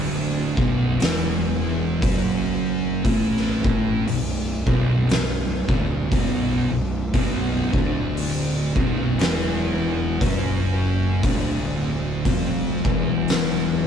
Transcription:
0.00 0.53 D1 medium
0.00 0.55 D2 medium
0.00 0.55 D3 loud
0.57 0.97 B0 loud
0.57 0.99 B1 medium
0.57 0.99 B2 loud
0.57 kick loud
1.00 1.98 E1 loud
1.00 2.01 E2 medium
1.00 2.02 E3 loud
1.00 snare loud
1.00 open hi-hat medium
2.02 3.01 F#1 medium
2.02 3.04 F#2 medium
2.02 3.04 F#3 loud
2.02 kick loud
2.02 open hi-hat medium
3.05 3.61 A1 loud
3.05 3.63 A2 loud
3.05 3.63 A3 loud
3.05 kick loud
3.05 open hi-hat medium
3.37 snare soft
3.64 4.04 A1 loud
3.64 4.06 A2 medium
3.64 4.07 A3 loud
3.64 kick loud
4.07 4.63 B0 medium
4.07 4.55 B1 medium
4.07 open hi-hat medium
4.67 5.07 B0 loud
4.67 5.08 B1 medium
4.67 5.09 B2 loud
4.67 kick loud
5.09 5.65 B0 medium
5.09 5.58 B1 medium
5.09 snare loud
5.09 open hi-hat medium
5.69 6.09 D1 loud
5.69 6.11 D2 loud
5.69 6.11 D3 loud
5.69 kick loud
6.12 6.68 B0 loud
6.12 6.70 B1 medium
6.12 6.71 B2 loud
6.12 kick loud
6.12 open hi-hat medium
6.71 7.11 B0 medium
6.71 7.06 B1 medium
7.13 7.70 B0 loud
7.13 7.72 B1 loud
7.13 7.72 B2 loud
7.13 kick loud
7.13 open hi-hat medium
7.72 8.72 D1 loud
7.72 8.73 D2 medium
7.72 8.74 D3 loud
7.72 kick loud
8.17 open hi-hat medium
8.76 9.16 B0 medium
8.76 9.19 B1 loud
8.76 9.20 B2 loud
8.76 kick loud
9.18 10.17 E1 loud
9.18 10.20 E2 medium
9.18 10.20 E3 loud
9.18 snare loud
9.18 open hi-hat medium
10.21 11.19 F#1 medium
10.21 11.22 F#2 loud
10.21 11.22 F#3 loud
10.21 kick loud
10.21 open hi-hat medium
11.23 12.21 D1 loud
11.23 12.24 D2 medium
11.23 12.24 D3 loud
11.23 kick loud
11.23 open hi-hat medium
12.25 12.81 F1 loud
12.25 12.83 F2 loud
12.25 12.83 F3 loud
12.25 kick loud
12.25 open hi-hat medium
12.84 13.87 E1 medium
12.84 13.87 E2 medium
12.84 13.87 E3 medium
12.84 kick loud
13.28 snare loud
13.28 open hi-hat medium

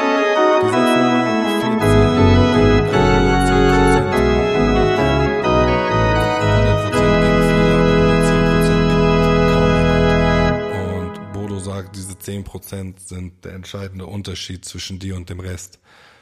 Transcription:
0.00 0.22 C#4 medium
0.00 0.15 A4 medium
0.00 0.56 D#5 medium
0.18 0.33 G#4 loud
0.36 0.58 D#4 medium
0.36 0.51 F#4 loud
0.53 0.69 F#4 medium
0.72 1.18 B3 medium
0.72 1.66 E4 loud
0.72 1.65 E5 medium
1.26 1.41 A3 medium
1.44 1.60 G#3 medium
1.62 1.78 A3 medium
1.81 2.04 G#1 medium
1.81 2.04 G#2 medium
1.81 2.77 B3 medium
1.81 2.03 G#4 loud
1.81 2.78 E5 medium
2.16 2.40 F#1 medium
2.16 2.40 F#2 medium
2.16 2.33 A4 medium
2.36 2.52 B4 loud
2.54 2.78 G#1 medium
2.54 2.79 G#2 medium
2.54 2.78 G#4 loud
2.93 3.96 F#1 medium
2.93 3.96 F#2 medium
2.93 3.96 C#4 medium
2.93 3.17 A4 loud
2.93 3.95 F#5 loud
3.33 3.49 F#4 medium
3.52 3.69 G#4 medium
3.72 3.97 A4 loud
4.12 4.39 B1 medium
4.12 4.38 B2 medium
4.12 4.38 G#3 medium
4.12 4.67 G#4 medium
4.12 5.25 E5 medium
4.55 4.82 G#1 medium
4.55 4.82 G#2 medium
4.55 4.82 B3 medium
4.76 4.95 F#4 medium
4.98 5.26 C#2 medium
4.98 5.26 C#3 medium
4.98 5.26 C#4 medium
4.98 5.17 E4 medium
5.20 5.40 G#4 medium
5.43 5.72 B1 medium
5.43 5.72 B2 medium
5.43 6.70 D#4 medium
5.43 6.70 B4 medium
5.43 5.63 D#5 medium
5.67 5.87 C#5 medium
5.90 6.21 A1 medium
5.90 6.21 A2 medium
5.90 6.11 D#5 medium
6.15 6.36 F#5 medium
6.40 6.72 G#1 medium
6.40 6.72 G#2 medium
6.40 6.62 E5 medium
6.66 6.88 D#5 medium
6.92 10.48 E1 medium
6.92 10.48 E2 medium
6.92 10.51 E3 medium
6.92 10.51 G#3 medium
6.92 10.48 G#4 medium
6.92 10.48 B4 medium
6.92 10.48 E5 medium

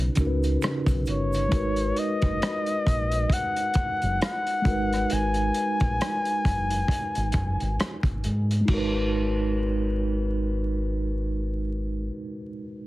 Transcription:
0.00 0.12 C#3 medium
0.00 0.13 C#4 medium
0.00 0.14 D#4 medium
0.00 0.15 F#4 medium
0.00 0.16 B4 medium
0.15 0.55 C#2 medium
0.15 1.51 C#3 medium
0.15 1.52 C#4 soft
0.15 1.49 D#4 soft
0.15 1.51 F#4 soft
0.15 kick medium
0.15 closed hi-hat medium
0.15 shaker soft
0.20 0.26 A#4 soft
0.27 1.55 B4 medium
0.43 closed hi-hat soft
0.43 shaker soft
0.62 finger snap medium
0.62 cross-stick medium
0.62 closed hi-hat medium
0.62 shaker medium
0.86 1.03 B1 medium
0.86 kick medium
0.86 closed hi-hat soft
0.86 shaker soft
1.06 1.45 G1 medium
1.06 2.00 C#5 medium
1.06 closed hi-hat soft
1.06 shaker soft
1.33 closed hi-hat soft
1.33 shaker soft
1.48 4.59 G#3 medium
1.48 4.61 D#4 soft
1.48 kick medium
1.48 closed hi-hat medium
1.53 1.90 G#1 medium
1.53 4.62 F#4 medium
1.53 4.63 A#4 medium
1.57 4.64 B4 medium
1.76 closed hi-hat soft
1.96 3.35 D#5 medium
1.96 closed hi-hat medium
2.22 2.39 F#1 medium
2.22 kick medium
2.22 closed hi-hat soft
2.42 cross-stick loud
2.42 closed hi-hat medium
2.66 closed hi-hat soft
2.87 3.24 A#1 medium
2.87 kick medium
2.87 closed hi-hat medium
3.12 closed hi-hat medium
3.30 4.22 F#5 loud
3.30 kick medium
3.30 closed hi-hat medium
3.56 closed hi-hat soft
3.74 muted fingered electric bass stroke soft
3.74 kick medium
3.74 closed hi-hat medium
4.02 4.18 F#1 medium
4.02 closed hi-hat soft
4.21 5.14 F#5 medium
4.21 cross-stick medium
4.21 closed hi-hat medium
4.47 closed hi-hat soft
4.62 8.18 G#3 medium
4.62 8.19 D#4 medium
4.62 kick medium
4.66 5.03 G#1 medium
4.66 8.20 F#4 medium
4.66 8.21 A#4 medium
4.66 closed hi-hat soft
4.70 8.22 B4 medium
4.93 cross-stick soft
4.93 closed hi-hat soft
5.10 5.48 G#1 medium
5.10 7.80 G#5 medium
5.10 closed hi-hat medium
5.34 closed hi-hat soft
5.54 closed hi-hat medium
5.80 5.97 A#1 medium
5.80 kick medium
5.80 closed hi-hat soft
6.01 cross-stick medium
6.01 closed hi-hat medium
6.25 closed hi-hat soft
6.45 6.82 F#1 medium
6.45 kick medium
6.45 cross-stick soft
6.45 closed hi-hat medium
6.70 closed hi-hat medium
6.88 kick medium
6.88 closed hi-hat medium
7.15 7.32 G#1 medium
7.15 closed hi-hat soft
7.32 7.56 F#1 medium
7.32 kick medium
7.32 closed hi-hat soft
7.60 7.77 G#1 medium
7.60 closed hi-hat soft
7.80 cross-stick medium
7.80 closed hi-hat medium
8.03 8.27 G#1 medium
8.03 kick medium
8.03 closed hi-hat soft
8.24 8.62 G#2 medium
8.24 closed hi-hat soft
8.51 closed hi-hat soft
8.61 12.00 G#3 medium
8.65 12.08 G#1 medium
8.65 12.04 D#4 medium
8.65 kick medium
8.65 crash medium
8.69 12.08 F#4 medium
8.74 12.13 A#4 medium
8.78 12.17 B4 medium

